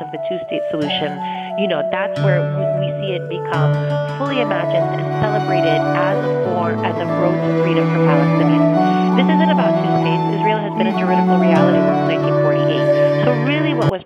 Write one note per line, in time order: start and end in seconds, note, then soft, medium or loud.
0.00 0.13 D3 medium
0.00 0.13 A4 soft
0.00 0.17 F#5 medium
0.16 0.48 E5 medium
0.48 0.86 D5 medium
0.82 2.87 F#3 medium
0.82 0.90 A5 medium
0.89 1.17 F#5 medium
1.17 1.36 A5 medium
1.35 1.52 F#5 medium
1.50 1.87 E5 medium
1.87 2.20 D5 medium
1.87 1.92 E5 medium
2.16 3.52 D3 medium
2.22 2.52 D5 medium
2.22 2.26 E5 medium
2.57 2.74 E5 medium
2.74 3.09 D5 medium
2.74 2.78 E5 medium
3.08 3.26 B4 medium
3.26 3.63 A4 medium
3.26 3.31 B4 medium
3.53 5.61 D3 medium
3.61 3.67 E5 medium
3.66 4.02 D5 medium
3.74 5.13 A3 soft
3.90 5.29 D4 soft
4.08 5.46 E4 soft
4.26 6.47 D3 medium
4.26 5.81 D4 medium
4.26 5.62 A4 soft
4.26 4.48 D5 medium
4.33 4.52 D5 medium
4.47 5.47 E4 medium
4.47 4.79 E5 medium
4.47 4.86 E5 medium
4.78 5.13 F#4 medium
4.78 5.09 F#5 medium
4.84 5.16 F#5 medium
5.10 5.39 F#4 medium
5.10 6.13 F#5 medium
5.20 5.51 F#5 medium
5.39 8.63 F#4 medium
5.48 6.96 E4 medium
5.48 5.81 E5 medium
5.82 7.09 D4 medium
5.82 6.18 D5 medium
6.11 7.41 B3 medium
6.11 6.46 B4 medium
6.17 6.48 B4 medium
6.45 6.96 A2 medium
6.45 6.78 A3 medium
6.45 6.75 A4 medium
6.49 6.78 A4 medium
6.76 11.21 A3 medium
6.76 6.93 A4 medium
6.80 6.94 A4 medium
6.91 8.75 E3 medium
6.91 7.11 E5 medium
6.96 9.57 E4 medium
6.96 7.16 E5 medium
7.09 7.68 D4 medium
7.09 7.41 D5 medium
7.16 7.22 E5 medium
7.21 7.46 D5 medium
7.40 7.73 B3 medium
7.40 7.74 B4 medium
7.48 7.75 B4 medium
7.48 7.52 D5 medium
7.68 8.06 D4 medium
7.73 11.87 B3 medium
7.73 8.05 B4 medium
7.79 7.84 D5 medium
7.83 8.11 B4 loud
8.06 8.14 D4 medium
8.06 8.41 D5 medium
8.06 8.41 D5 loud
8.15 8.22 D4 medium
8.22 8.30 D4 medium
8.30 8.36 D4 medium
8.36 8.46 D4 medium
8.36 8.71 E5 medium
8.43 8.55 D4 medium
8.43 8.49 F#5 medium
8.48 8.78 E5 medium
8.56 8.61 D4 medium
8.62 11.55 D4 medium
8.72 9.61 F#3 medium
8.72 9.14 F#5 medium
8.76 9.76 F#4 medium
8.76 9.10 F#5 medium
9.09 9.23 A4 medium
9.09 9.16 A5 medium
9.13 9.25 F#5 medium
9.13 9.21 B5 medium
9.19 9.58 A5 medium
9.23 10.08 A4 medium
9.23 9.42 A5 loud
9.43 9.57 A5 medium
9.57 10.59 E3 medium
9.57 11.40 E4 medium
9.57 9.76 E5 medium
9.57 9.78 E5 medium
9.74 10.93 F#4 medium
9.74 9.82 F#5 medium
9.74 10.03 F#5 medium
9.81 9.87 E5 medium
9.86 10.06 F#5 medium
10.02 10.56 A5 medium
10.02 10.09 B5 medium
10.09 10.42 A4 medium
10.09 10.40 A5 medium
10.09 10.14 B5 medium
10.40 10.75 A4 medium
10.40 10.56 A5 medium
10.69 10.92 A5 medium
10.69 10.75 B5 medium
10.76 10.93 A3 medium
10.76 11.07 A4 medium
10.89 11.58 F#3 medium
10.89 10.98 F#5 medium
10.89 11.09 F#5 medium
10.94 11.26 F#4 medium
10.94 11.06 E5 medium
11.04 13.89 A4 medium
11.04 11.24 F#5 medium
11.04 11.24 A5 medium
11.26 11.88 F#4 medium
11.26 11.41 F#5 loud
11.26 11.43 F#5 medium
11.40 11.71 E4 medium
11.40 11.58 E5 medium
11.40 11.60 E5 medium
11.55 13.50 D3 medium
11.55 12.19 D3 medium
11.55 12.23 D4 medium
11.55 11.75 D5 medium
11.55 11.77 D5 medium
11.72 12.06 E4 medium
11.72 11.93 E5 loud
11.76 11.91 E5 medium
11.88 12.04 F#4 medium
11.88 12.06 F#5 medium
11.88 12.08 F#5 medium
12.05 13.54 E4 medium
12.05 13.89 F#4 medium
12.05 12.23 E5 medium
12.20 13.79 D3 medium
12.20 13.83 D4 medium
12.20 13.83 D5 medium
12.20 13.56 D5 loud
13.54 13.89 E4 medium
13.82 13.89 D3 medium
13.82 13.89 D4 medium
13.82 13.89 D5 medium